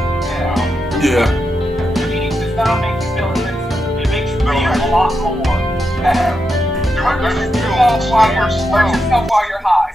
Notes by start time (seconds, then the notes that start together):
Already playing: F1 D#3 F3 C4 F4 G4 C5
0.22 D4, tambourine
0.39 floor tom
0.56 F1 D#4 A#4, snare, tambourine
0.91 D4 G4, floor tom, tambourine
1.26 F1 D4 A4, kick, floor tom, tambourine
1.61 C4
1.79 floor tom
1.96 A1 D4 A4, snare, tambourine
2.31 A1 C4, tambourine
2.65 A#1 D3 A#3 F4 C5, floor tom, tambourine
3.00 D4, tambourine
3.18 floor tom
3.35 A#1 F4 A#4, snare, tambourine
3.70 D4, floor tom, tambourine
3.87 A4
4.05 A#1 D4 A4, kick, floor tom, tambourine
4.40 C4, kick
4.56 G4, floor tom
4.74 D4 A4, snare, tambourine
5.10 C4, tambourine
5.30 G4
5.45 F1 F3 G3 C4 F4 G4 C5, kick, floor tom, tambourine
5.80 C4, tambourine
5.97 floor tom
6.14 F1 E4, snare, tambourine
6.49 D4 D5, floor tom, tambourine
6.84 F1 D4 C5, kick, floor tom, tambourine
7.19 C4 A4
7.37 floor tom
7.53 A1 D4 C5, snare, tambourine
7.89 G1 C4, tambourine
8.23 F1 F4 G4 E5, floor tom, tambourine
8.58 C4, tambourine
8.76 floor tom
8.93 F1 E4, snare, tambourine